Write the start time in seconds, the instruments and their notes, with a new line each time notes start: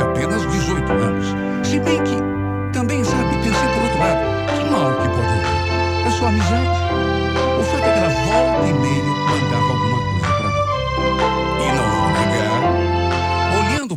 Already playing: fingered electric bass E1, analog synth pad E3 G3 C4 G4, grand piano E3 E4 G4 C5
0.43 fingered electric bass C2
0.89 fingered electric bass G1, grand piano G2 D4 G4 B4, analog synth pad D3 B3
1.63 fingered electric bass G1
1.86 grand piano D4 G4 B4
1.97 grand piano D4 G4 B4
2.34 fingered electric bass G1
3.06 fingered electric bass C2, grand piano E3 G3 C4, violin section A4 A5
3.53 grand piano C4 C5, clap
4.01 grand piano E4 E5
4.24 fingered electric bass G1, violin section G4 G5
4.48 grand piano D4 D5, clap
4.72 grand piano C4 C5
4.97 fingered electric bass F1, grand piano F3 A3 C4, violin section A4 A5
5.45 fingered electric bass F1, clap
5.69 grand piano F3 A3 C4
6.18 fingered electric bass F1
6.40 violin section F4 F5, clap
6.87 fingered electric bass E1, grand piano E3 G3 C4, violin section G4 G5
7.36 grand piano C4 C5, clap
7.60 violin section A4 A5
7.82 grand piano E4 E5
8.09 fingered electric bass C2
8.31 grand piano E4 E5, clap
8.54 fingered electric bass G1, grand piano D3 G3 B3 D4 D5, violin section B4 B5
9.28 fingered electric bass G1, grand piano D3 G3 B3, clap
10.01 fingered electric bass G1
10.24 violin section D5 D6, clap
10.72 fingered electric bass C2, analog synth pad E3 G3 C4 G4, violin section C5 C6
10.96 grand piano E3 G3 C4
11.20 grand piano A4 A5, clap
11.68 grand piano G4 G5, violin section B4 B5
11.92 fingered electric bass G1, grand piano E3 G3 C4
12.16 grand piano E4 E5, clap
12.62 fingered electric bass F1, analog synth pad C3 F3 A3 F4, grand piano F3 A3 C4 F4 F5, violin section A4 A5
13.12 fingered electric bass F1, clap